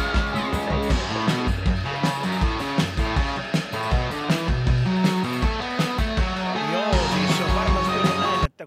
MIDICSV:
0, 0, Header, 1, 5, 480
1, 0, Start_track
1, 0, Tempo, 376884
1, 1148, Time_signature, 4, 2, 24, 8
1, 10768, End_track
2, 0, Start_track
2, 0, Title_t, "Lead electric guitar"
2, 0, Program_c, 0, 29
2, 0, Note_on_c, 0, 77, 101
2, 599, Note_off_c, 0, 77, 0
2, 8352, Note_on_c, 0, 68, 81
2, 8832, Note_on_c, 0, 70, 94
2, 8844, Note_off_c, 0, 68, 0
2, 9084, Note_off_c, 0, 70, 0
2, 9084, Note_on_c, 0, 73, 99
2, 9786, Note_off_c, 0, 73, 0
2, 9801, Note_on_c, 0, 73, 101
2, 10040, Note_off_c, 0, 73, 0
2, 10045, Note_on_c, 0, 75, 114
2, 10267, Note_off_c, 0, 75, 0
2, 10283, Note_on_c, 0, 75, 109
2, 10510, Note_off_c, 0, 75, 0
2, 10510, Note_on_c, 0, 73, 105
2, 10768, Note_off_c, 0, 73, 0
2, 10768, End_track
3, 0, Start_track
3, 0, Title_t, "Distorted electric guitar"
3, 0, Program_c, 1, 30
3, 0, Note_on_c, 1, 49, 88
3, 0, Note_on_c, 1, 56, 90
3, 0, Note_on_c, 1, 61, 98
3, 166, Note_off_c, 1, 49, 0
3, 178, Note_off_c, 1, 56, 0
3, 181, Note_on_c, 1, 49, 105
3, 193, Note_on_c, 1, 56, 106
3, 197, Note_off_c, 1, 61, 0
3, 212, Note_on_c, 1, 61, 112
3, 405, Note_off_c, 1, 49, 0
3, 416, Note_off_c, 1, 56, 0
3, 421, Note_on_c, 1, 49, 88
3, 425, Note_off_c, 1, 61, 0
3, 432, Note_on_c, 1, 56, 95
3, 441, Note_on_c, 1, 61, 102
3, 657, Note_off_c, 1, 49, 0
3, 665, Note_off_c, 1, 56, 0
3, 672, Note_on_c, 1, 49, 78
3, 680, Note_off_c, 1, 61, 0
3, 681, Note_on_c, 1, 56, 89
3, 695, Note_on_c, 1, 61, 97
3, 885, Note_off_c, 1, 49, 0
3, 899, Note_off_c, 1, 56, 0
3, 901, Note_on_c, 1, 49, 87
3, 911, Note_off_c, 1, 61, 0
3, 915, Note_on_c, 1, 56, 88
3, 927, Note_on_c, 1, 61, 88
3, 1130, Note_off_c, 1, 49, 0
3, 1137, Note_off_c, 1, 56, 0
3, 1143, Note_off_c, 1, 61, 0
3, 1149, Note_on_c, 1, 42, 109
3, 1382, Note_off_c, 1, 42, 0
3, 1397, Note_on_c, 1, 45, 102
3, 1626, Note_off_c, 1, 45, 0
3, 1631, Note_on_c, 1, 47, 95
3, 1863, Note_off_c, 1, 47, 0
3, 1874, Note_on_c, 1, 42, 76
3, 2064, Note_off_c, 1, 42, 0
3, 2123, Note_on_c, 1, 42, 76
3, 2308, Note_off_c, 1, 42, 0
3, 2355, Note_on_c, 1, 49, 109
3, 2825, Note_off_c, 1, 49, 0
3, 2846, Note_on_c, 1, 42, 104
3, 3071, Note_off_c, 1, 42, 0
3, 3085, Note_on_c, 1, 45, 107
3, 3310, Note_off_c, 1, 45, 0
3, 3319, Note_on_c, 1, 49, 104
3, 3548, Note_off_c, 1, 49, 0
3, 3570, Note_on_c, 1, 42, 72
3, 3752, Note_off_c, 1, 42, 0
3, 3810, Note_on_c, 1, 45, 110
3, 4033, Note_off_c, 1, 45, 0
3, 4045, Note_on_c, 1, 49, 115
3, 4271, Note_off_c, 1, 49, 0
3, 4754, Note_on_c, 1, 45, 106
3, 4985, Note_off_c, 1, 45, 0
3, 4993, Note_on_c, 1, 47, 113
3, 5225, Note_off_c, 1, 47, 0
3, 5234, Note_on_c, 1, 50, 108
3, 5464, Note_off_c, 1, 50, 0
3, 5469, Note_on_c, 1, 52, 105
3, 5703, Note_off_c, 1, 52, 0
3, 5721, Note_on_c, 1, 47, 83
3, 5908, Note_off_c, 1, 47, 0
3, 5947, Note_on_c, 1, 47, 74
3, 6141, Note_off_c, 1, 47, 0
3, 6190, Note_on_c, 1, 54, 102
3, 6663, Note_off_c, 1, 54, 0
3, 6673, Note_on_c, 1, 47, 110
3, 6905, Note_off_c, 1, 47, 0
3, 6906, Note_on_c, 1, 57, 107
3, 7135, Note_off_c, 1, 57, 0
3, 7140, Note_on_c, 1, 59, 107
3, 7618, Note_off_c, 1, 59, 0
3, 7625, Note_on_c, 1, 57, 107
3, 7860, Note_off_c, 1, 57, 0
3, 7866, Note_on_c, 1, 54, 107
3, 8339, Note_on_c, 1, 57, 95
3, 8340, Note_off_c, 1, 54, 0
3, 8816, Note_off_c, 1, 57, 0
3, 8818, Note_on_c, 1, 42, 95
3, 8831, Note_on_c, 1, 49, 98
3, 8838, Note_on_c, 1, 54, 111
3, 9044, Note_off_c, 1, 42, 0
3, 9049, Note_on_c, 1, 42, 93
3, 9050, Note_off_c, 1, 49, 0
3, 9065, Note_on_c, 1, 49, 88
3, 9066, Note_off_c, 1, 54, 0
3, 9071, Note_on_c, 1, 54, 99
3, 9284, Note_off_c, 1, 42, 0
3, 9289, Note_on_c, 1, 42, 82
3, 9290, Note_off_c, 1, 49, 0
3, 9305, Note_on_c, 1, 49, 90
3, 9306, Note_off_c, 1, 54, 0
3, 9311, Note_on_c, 1, 54, 103
3, 9527, Note_off_c, 1, 42, 0
3, 9527, Note_off_c, 1, 49, 0
3, 9532, Note_on_c, 1, 42, 88
3, 9542, Note_on_c, 1, 49, 94
3, 9553, Note_off_c, 1, 54, 0
3, 9558, Note_on_c, 1, 54, 92
3, 9757, Note_off_c, 1, 42, 0
3, 9768, Note_off_c, 1, 49, 0
3, 9772, Note_on_c, 1, 42, 98
3, 9777, Note_off_c, 1, 54, 0
3, 9783, Note_on_c, 1, 49, 100
3, 9792, Note_on_c, 1, 54, 118
3, 9989, Note_off_c, 1, 42, 0
3, 10005, Note_off_c, 1, 49, 0
3, 10005, Note_on_c, 1, 42, 83
3, 10014, Note_off_c, 1, 54, 0
3, 10020, Note_on_c, 1, 49, 90
3, 10029, Note_on_c, 1, 54, 97
3, 10222, Note_off_c, 1, 42, 0
3, 10229, Note_off_c, 1, 49, 0
3, 10236, Note_off_c, 1, 54, 0
3, 10237, Note_on_c, 1, 42, 81
3, 10244, Note_on_c, 1, 49, 92
3, 10252, Note_on_c, 1, 54, 87
3, 10461, Note_off_c, 1, 42, 0
3, 10477, Note_off_c, 1, 49, 0
3, 10477, Note_on_c, 1, 42, 90
3, 10486, Note_off_c, 1, 54, 0
3, 10492, Note_on_c, 1, 49, 89
3, 10502, Note_on_c, 1, 54, 95
3, 10719, Note_off_c, 1, 42, 0
3, 10726, Note_off_c, 1, 49, 0
3, 10734, Note_off_c, 1, 54, 0
3, 10768, End_track
4, 0, Start_track
4, 0, Title_t, "Muted distorted electric guitar strokes"
4, 4286, Note_on_c, 9, 29, 61
4, 4413, Note_off_c, 9, 29, 0
4, 10768, End_track
5, 0, Start_track
5, 0, Title_t, "Drums"
5, 103, Note_on_c, 9, 54, 30
5, 180, Note_on_c, 9, 38, 67
5, 184, Note_on_c, 9, 36, 124
5, 225, Note_off_c, 9, 54, 0
5, 225, Note_on_c, 9, 54, 30
5, 307, Note_off_c, 9, 38, 0
5, 311, Note_off_c, 9, 36, 0
5, 339, Note_off_c, 9, 54, 0
5, 339, Note_on_c, 9, 54, 32
5, 435, Note_on_c, 9, 48, 66
5, 456, Note_off_c, 9, 54, 0
5, 456, Note_on_c, 9, 54, 79
5, 562, Note_off_c, 9, 48, 0
5, 570, Note_off_c, 9, 54, 0
5, 570, Note_on_c, 9, 54, 28
5, 670, Note_on_c, 9, 45, 93
5, 677, Note_off_c, 9, 54, 0
5, 677, Note_on_c, 9, 54, 100
5, 798, Note_off_c, 9, 45, 0
5, 805, Note_off_c, 9, 54, 0
5, 810, Note_on_c, 9, 54, 31
5, 896, Note_on_c, 9, 43, 98
5, 937, Note_off_c, 9, 54, 0
5, 1023, Note_off_c, 9, 43, 0
5, 1050, Note_on_c, 9, 54, 75
5, 1148, Note_on_c, 9, 36, 116
5, 1150, Note_on_c, 9, 49, 122
5, 1150, Note_on_c, 9, 57, 87
5, 1177, Note_off_c, 9, 54, 0
5, 1275, Note_off_c, 9, 36, 0
5, 1277, Note_off_c, 9, 49, 0
5, 1277, Note_off_c, 9, 57, 0
5, 1404, Note_on_c, 9, 57, 63
5, 1528, Note_on_c, 9, 54, 28
5, 1531, Note_off_c, 9, 57, 0
5, 1627, Note_on_c, 9, 38, 124
5, 1631, Note_on_c, 9, 57, 85
5, 1639, Note_off_c, 9, 54, 0
5, 1639, Note_on_c, 9, 54, 103
5, 1755, Note_off_c, 9, 38, 0
5, 1758, Note_off_c, 9, 57, 0
5, 1766, Note_off_c, 9, 54, 0
5, 1870, Note_on_c, 9, 57, 62
5, 1871, Note_on_c, 9, 36, 85
5, 1883, Note_on_c, 9, 54, 75
5, 1998, Note_off_c, 9, 36, 0
5, 1998, Note_off_c, 9, 57, 0
5, 2010, Note_off_c, 9, 54, 0
5, 2108, Note_on_c, 9, 57, 82
5, 2112, Note_on_c, 9, 36, 118
5, 2235, Note_off_c, 9, 57, 0
5, 2239, Note_off_c, 9, 36, 0
5, 2241, Note_on_c, 9, 54, 29
5, 2361, Note_on_c, 9, 57, 57
5, 2369, Note_off_c, 9, 54, 0
5, 2487, Note_on_c, 9, 54, 28
5, 2488, Note_off_c, 9, 57, 0
5, 2591, Note_on_c, 9, 38, 116
5, 2595, Note_on_c, 9, 57, 80
5, 2615, Note_off_c, 9, 54, 0
5, 2617, Note_on_c, 9, 54, 95
5, 2718, Note_off_c, 9, 38, 0
5, 2722, Note_off_c, 9, 57, 0
5, 2744, Note_off_c, 9, 54, 0
5, 2842, Note_on_c, 9, 57, 70
5, 2843, Note_on_c, 9, 54, 76
5, 2956, Note_off_c, 9, 54, 0
5, 2956, Note_on_c, 9, 54, 71
5, 2969, Note_off_c, 9, 57, 0
5, 3075, Note_on_c, 9, 36, 115
5, 3079, Note_on_c, 9, 57, 89
5, 3082, Note_off_c, 9, 54, 0
5, 3082, Note_on_c, 9, 54, 27
5, 3202, Note_off_c, 9, 36, 0
5, 3206, Note_off_c, 9, 57, 0
5, 3209, Note_off_c, 9, 54, 0
5, 3302, Note_on_c, 9, 54, 73
5, 3316, Note_on_c, 9, 57, 65
5, 3429, Note_off_c, 9, 54, 0
5, 3441, Note_on_c, 9, 54, 29
5, 3443, Note_off_c, 9, 57, 0
5, 3541, Note_on_c, 9, 38, 122
5, 3545, Note_on_c, 9, 57, 94
5, 3556, Note_off_c, 9, 54, 0
5, 3556, Note_on_c, 9, 54, 93
5, 3668, Note_off_c, 9, 38, 0
5, 3672, Note_off_c, 9, 57, 0
5, 3683, Note_off_c, 9, 54, 0
5, 3784, Note_on_c, 9, 57, 70
5, 3787, Note_on_c, 9, 36, 92
5, 3787, Note_on_c, 9, 54, 73
5, 3911, Note_off_c, 9, 57, 0
5, 3914, Note_off_c, 9, 36, 0
5, 3914, Note_off_c, 9, 54, 0
5, 4030, Note_on_c, 9, 36, 126
5, 4031, Note_on_c, 9, 57, 98
5, 4157, Note_off_c, 9, 36, 0
5, 4158, Note_off_c, 9, 57, 0
5, 4160, Note_on_c, 9, 54, 29
5, 4277, Note_on_c, 9, 57, 69
5, 4288, Note_off_c, 9, 54, 0
5, 4386, Note_on_c, 9, 54, 29
5, 4404, Note_off_c, 9, 57, 0
5, 4505, Note_off_c, 9, 54, 0
5, 4505, Note_on_c, 9, 54, 95
5, 4506, Note_on_c, 9, 38, 118
5, 4510, Note_on_c, 9, 57, 88
5, 4632, Note_off_c, 9, 54, 0
5, 4633, Note_off_c, 9, 38, 0
5, 4637, Note_off_c, 9, 57, 0
5, 4743, Note_on_c, 9, 54, 80
5, 4754, Note_on_c, 9, 57, 66
5, 4870, Note_off_c, 9, 54, 0
5, 4874, Note_on_c, 9, 54, 74
5, 4882, Note_off_c, 9, 57, 0
5, 4980, Note_on_c, 9, 57, 89
5, 4987, Note_on_c, 9, 36, 119
5, 5002, Note_off_c, 9, 54, 0
5, 5108, Note_off_c, 9, 57, 0
5, 5114, Note_off_c, 9, 36, 0
5, 5235, Note_on_c, 9, 54, 79
5, 5236, Note_on_c, 9, 57, 61
5, 5363, Note_off_c, 9, 54, 0
5, 5364, Note_off_c, 9, 57, 0
5, 5472, Note_on_c, 9, 38, 121
5, 5476, Note_on_c, 9, 57, 88
5, 5482, Note_on_c, 9, 54, 100
5, 5599, Note_off_c, 9, 38, 0
5, 5603, Note_off_c, 9, 57, 0
5, 5610, Note_off_c, 9, 54, 0
5, 5707, Note_on_c, 9, 36, 92
5, 5708, Note_on_c, 9, 57, 67
5, 5835, Note_off_c, 9, 36, 0
5, 5836, Note_off_c, 9, 57, 0
5, 5941, Note_on_c, 9, 57, 84
5, 5947, Note_on_c, 9, 36, 121
5, 6069, Note_off_c, 9, 57, 0
5, 6074, Note_off_c, 9, 36, 0
5, 6085, Note_on_c, 9, 54, 31
5, 6183, Note_on_c, 9, 57, 61
5, 6212, Note_off_c, 9, 54, 0
5, 6311, Note_off_c, 9, 57, 0
5, 6315, Note_on_c, 9, 54, 31
5, 6421, Note_on_c, 9, 38, 112
5, 6425, Note_on_c, 9, 57, 80
5, 6429, Note_off_c, 9, 54, 0
5, 6429, Note_on_c, 9, 54, 104
5, 6549, Note_off_c, 9, 38, 0
5, 6553, Note_off_c, 9, 57, 0
5, 6557, Note_off_c, 9, 54, 0
5, 6661, Note_on_c, 9, 57, 62
5, 6669, Note_on_c, 9, 54, 84
5, 6784, Note_off_c, 9, 54, 0
5, 6784, Note_on_c, 9, 54, 74
5, 6789, Note_off_c, 9, 57, 0
5, 6907, Note_on_c, 9, 36, 115
5, 6907, Note_on_c, 9, 57, 88
5, 6911, Note_off_c, 9, 54, 0
5, 7034, Note_off_c, 9, 57, 0
5, 7035, Note_off_c, 9, 36, 0
5, 7153, Note_on_c, 9, 57, 62
5, 7260, Note_on_c, 9, 54, 29
5, 7280, Note_off_c, 9, 57, 0
5, 7374, Note_on_c, 9, 38, 119
5, 7378, Note_on_c, 9, 57, 88
5, 7384, Note_off_c, 9, 54, 0
5, 7384, Note_on_c, 9, 54, 107
5, 7501, Note_off_c, 9, 38, 0
5, 7505, Note_off_c, 9, 57, 0
5, 7511, Note_off_c, 9, 54, 0
5, 7617, Note_on_c, 9, 54, 80
5, 7622, Note_on_c, 9, 57, 68
5, 7623, Note_on_c, 9, 36, 90
5, 7745, Note_off_c, 9, 54, 0
5, 7750, Note_off_c, 9, 57, 0
5, 7751, Note_off_c, 9, 36, 0
5, 7858, Note_on_c, 9, 57, 98
5, 7862, Note_on_c, 9, 36, 120
5, 7985, Note_off_c, 9, 57, 0
5, 7990, Note_off_c, 9, 36, 0
5, 8100, Note_on_c, 9, 54, 32
5, 8105, Note_on_c, 9, 57, 66
5, 8217, Note_off_c, 9, 54, 0
5, 8217, Note_on_c, 9, 54, 31
5, 8232, Note_off_c, 9, 57, 0
5, 8344, Note_off_c, 9, 54, 0
5, 8818, Note_on_c, 9, 49, 125
5, 8818, Note_on_c, 9, 57, 92
5, 8821, Note_on_c, 9, 36, 119
5, 8945, Note_on_c, 9, 54, 33
5, 8946, Note_off_c, 9, 49, 0
5, 8946, Note_off_c, 9, 57, 0
5, 8948, Note_off_c, 9, 36, 0
5, 9055, Note_off_c, 9, 54, 0
5, 9055, Note_on_c, 9, 54, 80
5, 9069, Note_on_c, 9, 57, 66
5, 9182, Note_off_c, 9, 54, 0
5, 9197, Note_off_c, 9, 57, 0
5, 9291, Note_on_c, 9, 38, 116
5, 9295, Note_on_c, 9, 57, 87
5, 9315, Note_on_c, 9, 54, 103
5, 9418, Note_off_c, 9, 38, 0
5, 9422, Note_off_c, 9, 57, 0
5, 9442, Note_off_c, 9, 54, 0
5, 9529, Note_on_c, 9, 38, 36
5, 9533, Note_on_c, 9, 57, 68
5, 9534, Note_on_c, 9, 36, 95
5, 9543, Note_on_c, 9, 54, 75
5, 9657, Note_off_c, 9, 38, 0
5, 9661, Note_off_c, 9, 36, 0
5, 9661, Note_off_c, 9, 57, 0
5, 9670, Note_off_c, 9, 54, 0
5, 9771, Note_on_c, 9, 57, 88
5, 9775, Note_on_c, 9, 36, 123
5, 9781, Note_on_c, 9, 54, 27
5, 9899, Note_off_c, 9, 57, 0
5, 9903, Note_off_c, 9, 36, 0
5, 9908, Note_off_c, 9, 54, 0
5, 10008, Note_on_c, 9, 57, 62
5, 10009, Note_on_c, 9, 54, 79
5, 10136, Note_off_c, 9, 57, 0
5, 10137, Note_off_c, 9, 54, 0
5, 10240, Note_on_c, 9, 38, 112
5, 10244, Note_on_c, 9, 57, 84
5, 10245, Note_on_c, 9, 54, 92
5, 10368, Note_off_c, 9, 38, 0
5, 10372, Note_off_c, 9, 54, 0
5, 10372, Note_off_c, 9, 57, 0
5, 10482, Note_on_c, 9, 57, 69
5, 10610, Note_off_c, 9, 57, 0
5, 10625, Note_on_c, 9, 54, 65
5, 10730, Note_on_c, 9, 57, 95
5, 10752, Note_off_c, 9, 54, 0
5, 10768, Note_off_c, 9, 57, 0
5, 10768, End_track
0, 0, End_of_file